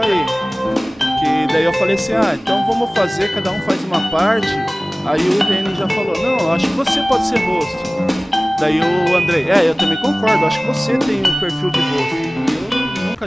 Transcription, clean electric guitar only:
\new Staff \with { instrumentName = "Clean electric guitar" } { \time 6/8 \key c \lydian \tempo 4. = 82 a'8 c''4 r8 g''4 | a'8 c''4 r8 g''4 | g'8 b'4 r8 fis''4 | g'8 b'4 r8 fis''4 |
a'8 c''4 r8 g''4 | a'8 c''4 r8 g''4 | g'8 b'4 r8 fis''4 | a'8 c''4 r8 fis''4 |
b'8 a'4 r8 b'4 | }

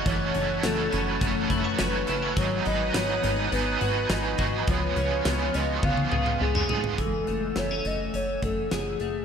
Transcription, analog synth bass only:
\new Staff \with { instrumentName = "Analog synth bass" } { \clef bass \time 4/4 \key fis \dorian \tempo 4 = 104 fis,,8 fis,,8 fis,,8 fis,,8 fis,,8 fis,,8 fis,,8 fis,,8 | gis,,8 gis,,8 gis,,8 gis,,8 gis,,8 gis,,8 gis,,8 gis,,8 | cis,8 cis,8 cis,8 cis,8 cis,8 cis,8 cis,8 cis,8 | fis,,8 fis,,8 fis,,8 fis,,8 fis,,8 fis,,8 fis,,8 fis,,8 | }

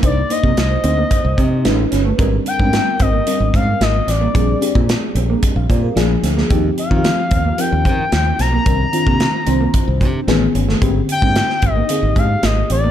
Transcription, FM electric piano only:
\new Staff \with { instrumentName = "FM electric piano" } { \time 4/4 \key aes \lydian \tempo 4 = 111 << { r1 | r1 | r2 r16 f''16 d''16 bes'8 r8. | r1 |
r1 | r1 | } \\ { <bes d' ees' c''>16 r16 <bes d' ees' c''>8. r16 <bes c' ees' c''>4~ <bes c' ees' c''>16 r16 <gis cis' dis' b'>8. r16 | <g c' d' bes'>8 r16 <g ces' c' d' bes'>8. r8 <g c' d' bes'>4~ <g c' d' bes'>16 r8. | <g c' d' aes'>16 r16 <c' d' g' aes'>8. r4. r16 <f bes d' aes'>8. r16 | <f c' ees' g'>8 r16 <f c' ees' f' g'>8. r8 <f c' ees' bes'>4~ <f c' ees' bes'>16 r8. |
<ees c' d' bes'>16 r16 <ees c' d' f'>8. r16 <ees c' d' c''>4~ <ees c' d' c''>16 r16 <dis b cis' gis'>8. r16 | <d bes c' g'>8 r16 <bes c' d' ees'>8. r8 <d bes c' aes'>4~ <d bes c' aes'>16 r8. | } >> }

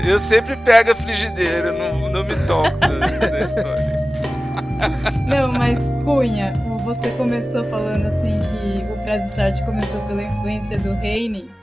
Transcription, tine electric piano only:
\new Staff \with { instrumentName = "Tine electric piano" } { \time 6/8 \key c \minor \tempo 4. = 43 <ees bes f' g' d''>4 r8 <ees bes g' ees''>4 r8 | <c bes ees' f' des'' ees''>4 r8 <c bes ees' f' d''>4 r8 | <c bes ees' f' bes'>4 r8 <c bes ees' f' bes' c''>4 r8 | <bes, aes c'' d''>4 r8 <bes, aes c'' des'' d''>4 r8 | }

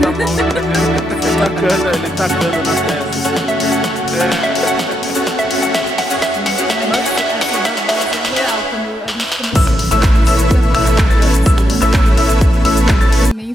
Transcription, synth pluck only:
\new Staff \with { instrumentName = "Synth pluck" } { \time 4/4 \key a \major \tempo 4 = 126 r1 | r4 r16 e''8 fis''16 r4 r16 e''8 fis''16 | r4 r16 e''8 fis''16 r4 r16 e''8 fis''16 | e''8 fis''16 r16 e''8 fis''16 r16 e''8 fis''16 r16 e''8 fis''16 r16 |
e''8 e''8 e''8 e''8 r2 | r1 | r1 | }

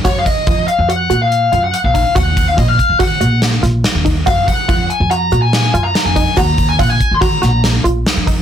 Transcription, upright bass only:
\new Staff \with { instrumentName = "Upright bass" } { \clef bass \time 5/4 \key ees \minor \tempo 4 = 142 ges,8 r8 f,8 r16 f,8. bes,4 ges,8 r16 bes,,8 r16 | ees,4 bes,,8 r16 ees8 r16 bes,,4 bes,,8 r16 ees,8. | ges,8 r8 f,8 r16 f,8. bes,4 ges,8 r16 f,8 r16 | ees,4 bes,,8 r16 ees8 r16 bes,,4 bes,,8 r16 f,8. | }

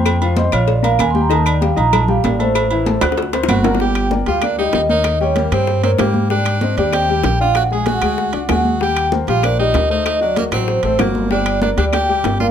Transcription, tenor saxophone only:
\new Staff \with { instrumentName = "Tenor saxophone" } { \time 4/4 \key g \minor \tempo 4 = 192 r1 | r1 | r2. fis'4 | g'4 r8 f'8 d'8 ees'8 ees'8 ees'8~ |
ees'8 cis'8 bes8 c'4 c'8 bes4 | d'4. d'8 g'4 g'8 f'8 | fis'8 aes'8 fis'2 fis'4 | g'4 r8 f'8 d'8 ees'4 ees'8 |
ees'8 d'8 bes8 c'4 c'8 bes4 | d'4 d'8 d'8 g'4. f'8 | }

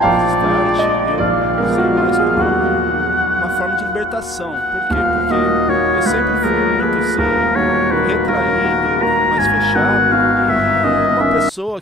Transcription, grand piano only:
<<
  \new Staff \with { instrumentName = "Grand piano" } { \time 6/8 \key ees \minor \tempo 4. = 53 f''4 ees''8 d''8 bes'16 ges'16 f'16 aes'16 | ges'4. r4. | r2. | r2. |
r2. | }
  \new Staff \with { instrumentName = "Grand piano" } { \time 6/8 \key ees \minor bes,,8 <f aes d'>4 bes,,8 <f aes ces'>4 | <ees, ees ges bes>2. | <ees,, ees,>8 <ees bes ges'>8 <ees bes ges'>8 d,8 <f bes aes'>8 <f bes aes'>8 | <ees,, ees,>8 <ees bes ges'>8 <ees bes ges'>8 <ees bes ges'>8 <ees bes ges'>8 <ees bes ges'>8 |
aes,,8 <ees ces' ges'>8 <ees ces' ges'>8 g,,8 <ees des' bes'>8 <ees des' bes'>8 | }
>>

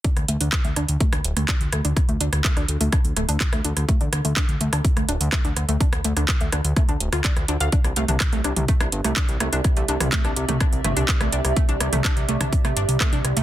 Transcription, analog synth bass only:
\new Staff \with { instrumentName = "Analog synth bass" } { \clef bass \time 4/4 \key d \minor \tempo 4 = 125 r16 d,16 d,16 d,16 r16 d,16 d,16 d,16 r16 d,16 d,,16 d,16 r16 d,16 d,16 d,16 | r16 d,16 d,16 d,16 r16 d,16 d,16 d,16 r16 d,16 d,,16 d,16 r16 d,16 d,16 d,16 | r16 d,16 d,16 d,16 r16 d,16 d,16 d,16 r16 d,16 d,,16 d,16 r16 d,16 d,16 d,16 | r16 d,16 d,16 d,16 r16 d,16 d,16 d,16 r16 d,16 d,,16 d,16 r16 d,16 d,16 d,16 |
r16 c,16 c,16 c,16 r16 c,16 c,16 c,16 r16 c,16 g,,16 c,16 r16 c,16 c,16 c,16 | r16 c,16 c,16 c,16 r16 c,16 c,16 c,16 r16 c,16 g,,16 c,16 r16 c,16 c,16 c,16 | r16 c,16 c,16 c,16 r16 c,16 c,16 c,16 r16 c,16 g,,16 c,16 r16 c,16 c,16 c,16 | }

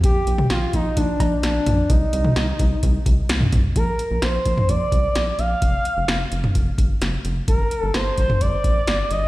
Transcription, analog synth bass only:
\new Staff \with { instrumentName = "Analog synth bass" } { \clef bass \time 4/4 \key bes \major \tempo 4 = 129 bes,,8 bes,,8 bes,,8 bes,,8 bes,,8 bes,,8 bes,,8 bes,,8 | c,8 c,8 c,8 c,8 c,8 c,8 c,8 c,8 | bes,,8 r16 bes,,16 bes,,8 bes,,8 bes,,8 c,8 bes,,8 bes,,8 | f,,8 r16 f,,16 f,,8 f,,8 f,,8 g,,8 f,,8 f,,8 |
g,,8 r16 g,,16 g,,8 g,,8 g,,8 a,,8 g,,8 g,,8 | }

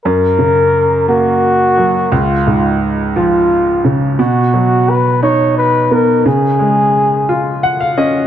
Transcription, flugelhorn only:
\new Staff \with { instrumentName = "Flugelhorn" } { \time 6/8 \key fis \major \tempo 4. = 58 ais'4. fis'4. | eis'4 r8 eis'4 r8 | fis'4 b'8 cis''8 b'8 ais'8 | gis'2 r4 | }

